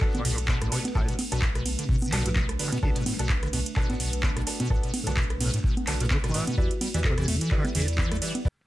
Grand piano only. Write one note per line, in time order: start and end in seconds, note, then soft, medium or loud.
0.01 0.69 B3 medium
0.01 0.69 D4 medium
0.01 0.69 F#4 medium
0.01 0.69 A4 loud
0.72 0.84 B3 medium
0.72 0.84 D4 medium
0.72 0.84 F#4 medium
0.72 0.84 A4 medium
0.95 1.13 B3 medium
0.95 1.13 D4 medium
0.95 1.13 F#4 medium
0.95 1.13 A4 medium
1.32 1.41 B3 medium
1.32 1.41 D4 medium
1.32 1.41 F#4 medium
1.32 1.41 A4 loud
2.12 2.24 B3 loud
2.12 2.24 D4 medium
2.12 2.24 F#4 medium
2.12 2.24 A4 loud
2.59 2.71 B3 medium
2.59 2.71 D4 medium
2.59 2.71 F#4 medium
2.59 2.71 B4 medium
2.83 2.95 B3 medium
2.83 2.94 D4 medium
2.83 2.95 F#4 medium
2.83 2.95 A4 loud
3.19 3.29 B3 medium
3.19 3.29 D4 medium
3.19 3.29 F#4 medium
3.19 3.29 A4 medium
3.76 4.44 B3 medium
3.76 4.44 D4 medium
3.76 4.44 F#4 medium
3.76 4.44 A4 loud
4.47 4.59 B3 medium
4.47 4.59 D4 medium
4.47 4.59 F#4 medium
4.47 4.59 A4 medium
4.70 4.88 B3 medium
4.70 4.88 D4 medium
4.70 4.88 F#4 medium
4.70 4.88 A4 loud
5.07 5.16 B3 medium
5.07 5.16 D4 medium
5.07 5.16 F#4 medium
5.07 5.16 A4 loud
5.87 5.99 B3 medium
5.87 5.99 D4 medium
5.87 5.99 F#4 medium
5.87 5.99 A4 loud
6.34 6.46 B3 medium
6.34 6.46 D4 medium
6.34 6.46 F#4 medium
6.34 6.46 B4 medium
6.58 6.70 E4 medium
6.58 6.70 G4 medium
6.58 6.70 B4 medium
6.58 6.70 D5 loud
6.94 7.04 E4 medium
6.94 7.04 G4 medium
6.94 7.04 B4 medium
6.94 7.04 D5 medium
7.51 8.19 E4 medium
7.51 8.19 G4 medium
7.51 8.19 B4 medium
7.51 8.19 D5 loud
8.22 8.34 E4 medium
8.22 8.34 G4 medium
8.22 8.34 B4 medium
8.22 8.34 D5 medium
8.45 8.49 E4 medium
8.45 8.49 G4 medium
8.45 8.49 B4 medium
8.45 8.49 D5 loud